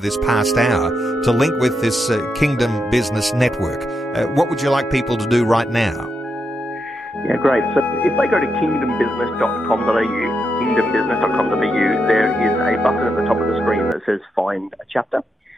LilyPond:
<<
  \new Staff \with { instrumentName = "Flute" } { \time 4/4 \key cis \minor \tempo 4 = 69 bis''8 bis''8 dis'''4 cis'''4 bis''4 | gis''2.~ gis''8 r8 | \key e \major gis''2 b''8 dis'''8 cis'''8 b''8 | a''8 gis''8 fis''2~ fis''8 r8 | }
  \new Staff \with { instrumentName = "Oboe" } { \time 4/4 \key cis \minor dis''4 fis''4 e''4 gis''4 | e''4 e''4 fis''4 gis''4 | \key e \major gis''16 e''16 gis''16 e''16 gis''16 e''16 gis''16 e''16 gis''16 e''16 gis''16 e''16 gis''16 e''16 gis''16 e''16 | dis''16 fis''16 dis''16 fis''16 dis''16 fis''16 dis''16 fis''16 gis''16 e''16 gis''16 e''16 gis''16 e''16 gis''16 e''16 | }
  \new Staff \with { instrumentName = "Clarinet" } { \time 4/4 \key cis \minor gis'4 a'4 b'8 cis''8 bis'8 dis''8 | cis''2. r4 | \key e \major b'16 gis'16 b'16 gis'16 b'16 gis'16 b'16 gis'16 b'16 gis'16 b'16 gis'16 b'16 gis'16 b'16 gis'16 | a'16 fis'16 a'16 fis'16 a'16 fis'16 a'16 fis'16 gis'16 b'16 gis'16 b'16 gis'16 b'16 gis'16 b'16 | }
  \new Staff \with { instrumentName = "French horn" } { \time 4/4 \key cis \minor bis4 bis8 bis8 cis'4 dis'4 | e'2.~ e'8. r16 | \key e \major gis16 b16 gis16 b16 gis16 b16 gis16 b16 gis16 b16 gis16 b16 gis16 b16 gis16 b16 | a16 bis16 a16 bis16 a16 bis16 a16 bis16 gis16 b16 gis16 b16 gis16 b16 gis16 b16 | }
  \new Staff \with { instrumentName = "Bassoon" } { \clef bass \time 4/4 \key cis \minor gis,2 a,4 gis,4 | cis2.~ cis8 r8 | \key e \major e,1 | dis,2 e,2 | }
>>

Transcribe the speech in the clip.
this past hour to link with this uh, Kingdom Business Network? Uh, what would you like people to do right now? Yeah, great. So if they go to kingdombusiness.com.au, kingdombusiness.com.au, there is a button at the top of the screen that says Find a Chapter.